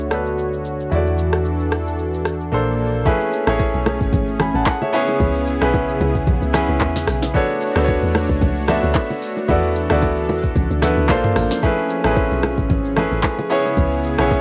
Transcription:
Already playing: fingered electric bass D2, analog synth pad D3 A3 F#4 C#5, grand piano B3 D4 A4 C#5
0.10 grand piano B3 D4 A4 B4, cross-stick, shaker
0.26 shaker
0.38 shaker
0.53 shaker
0.65 shaker
0.80 shaker
0.90 fingered electric bass E2, analog synth pad E3 D4 A4, grand piano G#3 E4 F#4, shaker
0.95 grand piano A3 D5
1.06 shaker
1.18 shaker
1.33 cross-stick, shaker
1.45 shaker
1.60 shaker
1.72 cross-stick, shaker
1.87 shaker
1.99 shaker
2.14 shaker
2.25 cross-stick, shaker
2.40 shaker
2.52 fingered electric bass A#1, grand piano A#3 D4 A4 C5, analog synth pad A#3 A4
3.05 grand piano A3 C#4 E4 G#4 B4, analog synth pad A3 C#4 G#4, kick, low conga, shaker
3.21 shaker
3.33 shaker
3.47 log drum bass A1, grand piano A3 C#4 E4 G#4 C#5, cross-stick, shaker
3.59 kick, high bongo, shaker
3.74 log drum bass B1, shaker
3.86 cross-stick, high bongo, low bongo, shaker
4.01 log drum bass G#1, kick, shaker
4.13 log drum bass G#1, kick, low conga, shaker
4.28 shaker
4.40 grand piano G#5 B5, cross-stick, low bongo, low conga, shaker
4.55 log drum bass A1, grand piano F#5 A5, shaker
4.66 grand piano F#5, kick, clap, high bongo, shaker
4.82 grand piano C#5 E5, low bongo, shaker
4.93 analog synth pad C#3 B3 E4, grand piano B3 C#4 E4 G#4 C#5, open hi-hat, shaker
5.08 high bongo, shaker
5.20 log drum bass C#2, kick, low conga, shaker
5.35 shaker
5.47 shaker
5.61 log drum bass B1, grand piano B3 C#4 E4 G#4 B4, cross-stick, shaker
5.74 kick, high bongo, shaker
5.89 shaker
6.00 log drum bass C#2, high bongo, low bongo, shaker
6.15 kick, shaker
6.27 log drum bass B1, kick, low conga, shaker
6.42 log drum bass C#2, shaker
6.53 grand piano B3 C#4 E4 G#4 B4, cross-stick, snare, low bongo, low conga, shaker
6.69 log drum bass C#2, shaker
6.81 log drum bass E2, kick, clap, high bongo, shaker
6.96 snare, low bongo, shaker
7.07 log drum bass B1, cross-stick, open hi-hat, shaker
7.22 snare, high bongo, shaker
7.34 analog synth pad A3 D4 F#4 C#5, grand piano B3 D4 F#4 A4 C#5, kick, low conga, shaker
7.49 shaker
7.61 shaker
7.75 log drum bass D2, grand piano B3 D4 F#4 A4 B4, cross-stick, shaker
7.84 grand piano C#5, kick, high bongo, shaker
8.03 log drum bass E2, shaker
8.14 cross-stick, high bongo, low bongo, shaker
8.29 log drum bass C#2, kick, shaker
8.41 log drum bass C#2, kick, low conga, shaker
8.56 shaker
8.68 grand piano B3 D4 F#4 A4 E5, cross-stick, low bongo, low conga, shaker
8.83 log drum bass D2, shaker
8.95 kick, clap, high bongo, shaker
9.10 low bongo, shaker
9.22 open hi-hat, shaker
9.37 high bongo, shaker
9.48 log drum bass E2, analog synth pad E3 D4 A4, grand piano B3 E4 F#4 A4 D5, kick, low conga, shaker
9.63 shaker
9.75 shaker
9.89 log drum bass D2, grand piano B3 E4 F#4 A4 D5, cross-stick, low bongo, shaker
10.02 kick, high bongo, shaker
10.17 shaker
10.28 log drum bass E2, high bongo, low bongo, shaker
10.44 kick, shaker
10.56 log drum bass C#2, kick, low conga, shaker
10.71 log drum bass D2, shaker
10.82 grand piano B3 E4 F#4 A4 B4, cross-stick, snare, low bongo, low conga, shaker
10.97 log drum bass D2, shaker
11.09 log drum bass A#1, analog synth pad F3 A#3, grand piano A#3 D4 F4 A4 C5, kick, clap, high bongo, shaker
11.24 mid tom, low bongo, shaker
11.36 log drum bass A1, cross-stick, open hi-hat, shaker
11.51 snare, high bongo, shaker
11.62 grand piano A3 C#4 E4 G#4 B4, analog synth pad C#4 G#4, kick, low conga, shaker
11.78 shaker
11.90 shaker
12.04 log drum bass A1, grand piano A3 C4 E4 G#4 B4, cross-stick, shaker
12.11 grand piano C#4
12.16 kick, high bongo, shaker
12.31 log drum bass B1, shaker
12.43 cross-stick, high bongo, low bongo, shaker
12.58 log drum bass G#1, kick, shaker
12.70 log drum bass G#1, kick, low conga, shaker
12.85 shaker
12.96 grand piano A3 C#4 E4 G#4 B4, cross-stick, low bongo, low conga, shaker
13.12 log drum bass A1, shaker
13.23 kick, clap, high bongo, shaker
13.39 low bongo, shaker
13.50 analog synth pad C#3 B3 E4, grand piano B3 C#4 E4 G#4 C#5, open hi-hat, shaker
13.65 high bongo, shaker
13.77 log drum bass C#2, kick, low conga, shaker
13.92 shaker
14.04 shaker
14.18 log drum bass B1, grand piano B3 C#4 E4 G#4 C#5, cross-stick, shaker
14.31 kick, high bongo, shaker

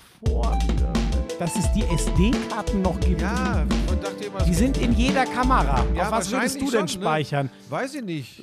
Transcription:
0.26 wobble bass A1, synth drone A3 E4, felt piano A4, kick, closed hi-hat
0.43 snare, closed hi-hat
0.52 synth bell G5, shaker
0.60 closed hi-hat
0.69 snare
0.78 kick, closed hi-hat, shaker
0.95 wobble bass G1, snare, closed hi-hat
1.12 wobble bass B1, felt piano C5, closed hi-hat, shaker
1.29 felt piano B4, closed hi-hat
1.47 synth bell A5, closed hi-hat
1.55 synth bell A5, snare
1.64 wobble bass E1, synth drone E3 B3 E4, felt piano E5, kick, closed hi-hat
1.81 felt piano B4, kick, snare, closed hi-hat
1.90 synth bell B5
1.98 felt piano A4, closed hi-hat
2.07 snare
2.16 kick, closed hi-hat, shaker
2.33 felt piano A4, snare, closed hi-hat
2.42 shaker
2.50 closed hi-hat
2.59 shaker
2.67 wobble bass G1, felt piano B4, closed hi-hat
2.84 wobble bass B1, closed hi-hat
3.02 wobble bass C2, synth drone C3 G3 D4, felt piano A4, kick, closed hi-hat
3.19 snare, closed hi-hat
3.28 shaker
3.36 closed hi-hat
3.45 snare
3.53 kick, closed hi-hat, shaker
3.71 wobble bass G1, snare, closed hi-hat
3.88 wobble bass D2, felt piano C5, closed hi-hat, shaker
4.05 felt piano B4, closed hi-hat
4.23 closed hi-hat
4.39 wobble bass G1, synth drone D4 A4, felt piano E5, kick, closed hi-hat
4.57 felt piano B4, kick, snare, closed hi-hat
4.66 shaker
4.74 felt piano A4, closed hi-hat
4.83 snare
4.91 kick, closed hi-hat, shaker
5.09 felt piano A4, snare, closed hi-hat
5.17 shaker
5.26 felt piano A5, closed hi-hat
5.43 wobble bass G1, felt piano A5, closed hi-hat
5.60 closed hi-hat
5.77 wobble bass A1, felt piano A4, snare, clap, floor tom

